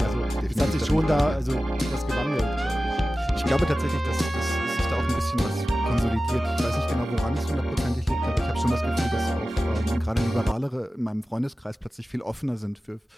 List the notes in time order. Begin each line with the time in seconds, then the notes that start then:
Already playing: G#3 C4 D4 F4
0.00 A#1 F3 C4 D4 G#4, kick, closed hi-hat
0.15 muted clean electric guitar stroke
0.29 muted clean electric guitar stroke, closed hi-hat
0.58 D2 F3 G#3 C4 D4 F4 G#4, kick, snare, closed hi-hat, tambourine
0.75 muted clean electric guitar stroke
0.88 G#1, muted clean electric guitar stroke, kick, closed hi-hat
1.03 C4 D4 G#4, snare
1.18 A#1 F3 C4 D4 G#4, kick, closed hi-hat
1.34 muted clean electric guitar stroke
1.49 G#3 C4 D4 F4, muted clean electric guitar stroke, closed hi-hat
1.79 muted clean electric guitar stroke, snare, closed hi-hat, tambourine
1.94 C4 D4 G#4
2.07 F3 G#3 C4 D4 G#4 C5, closed hi-hat
2.24 D5, muted clean electric guitar stroke
2.38 A#1 F3 C4 D4 G#4 F5, kick, closed hi-hat
2.54 G5, muted clean electric guitar stroke, snare
2.69 muted clean electric guitar stroke, closed hi-hat
2.98 A#1 F3 C4 D4 G#4, kick, high tom
3.14 F5, muted clean electric guitar stroke
3.29 C2 G#3 C4 D4 F4, muted clean electric guitar stroke, kick
3.44 D2 C4 D4 G#4 C#5, snare
3.58 D#2 F3 G3 A#3 C#4 F4 G4, kick, closed hi-hat
3.74 G3 A#3 C#4 F4 C5, muted clean electric guitar stroke
3.89 muted clean electric guitar stroke, closed hi-hat
4.04 G3 A#3 C#4 G4
4.18 C#5, muted clean electric guitar stroke, snare, closed hi-hat, tambourine
4.34 G3 A#3 C#4 F4 G4
4.48 F3 A#3 C#4 G4, closed hi-hat
4.64 muted clean electric guitar stroke
4.79 D#2 F3 A#3 C#4 G4, kick, closed hi-hat
4.94 muted clean electric guitar stroke
5.09 muted clean electric guitar stroke, closed hi-hat
5.38 G2 F3 G3 A#3 C#4 G4, kick, snare, closed hi-hat, tambourine
5.54 muted clean electric guitar stroke
5.68 C#2 A#5, muted clean electric guitar stroke, kick, closed hi-hat
5.84 A#3 C#4 G4 D#5
5.98 D#2 F3 A#3 C#4 G4 F5, kick, closed hi-hat
6.14 A#5, muted clean electric guitar stroke
6.28 G3 A#3 C#4 F4 D#5, muted clean electric guitar stroke, closed hi-hat
6.46 F5
6.58 D#5, muted clean electric guitar stroke, snare, closed hi-hat, tambourine
6.74 A#3 C#4 G4
6.88 F3 G3 A#3 C#4 F4 G4, closed hi-hat
7.04 muted clean electric guitar stroke
7.18 D#2 F3 A#3 C#4 G4, kick, closed hi-hat
7.34 muted clean electric guitar stroke, snare
7.47 muted clean electric guitar stroke, closed hi-hat
7.77 D#2 F3 A#3 C#4 G4, kick, snare, closed hi-hat, tambourine
7.94 muted clean electric guitar stroke
8.07 D#2 G3 A#3 C#4 D#4 A#5, muted clean electric guitar stroke, kick, closed hi-hat
8.23 A#3 C#4 G4 D#5
8.37 D#2 F3 G3 A#3 C#4 F4 G4 F5, kick, closed hi-hat
8.53 G3 A#3 C#4 F4 A#5, muted clean electric guitar stroke
8.67 D#5, muted clean electric guitar stroke, closed hi-hat
8.82 G3 A#3 C#4 F4 F5
8.97 G5, muted clean electric guitar stroke, snare, closed hi-hat, tambourine
9.12 G3 A#3 C#4 F4 G4
9.27 F3 A#3 C#4 G4, closed hi-hat
9.43 muted clean electric guitar stroke
9.57 D#2 F3 A#3 C#4 G4, kick, closed hi-hat
9.73 muted clean electric guitar stroke, snare
9.87 muted clean electric guitar stroke, closed hi-hat
10.16 G2 F3 G3 A#3 C#4 F4 G4, kick, snare, closed hi-hat, tambourine
10.32 muted clean electric guitar stroke
10.47 C2, muted clean electric guitar stroke, kick, closed hi-hat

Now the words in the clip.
Ja, also es hat sich schon da also was gewandelt, glaube ich. Ich glaube tatsächlich, dass, dass sich da auch ein bisschen was konsolidiert. Ich weiß nicht genau, woran es hundertprozentig liegt, aber ich habe schon das Gefühl, dass auch ähm, gerade Liberalere in meinem Freundeskreis plötzlich viel offener sind für,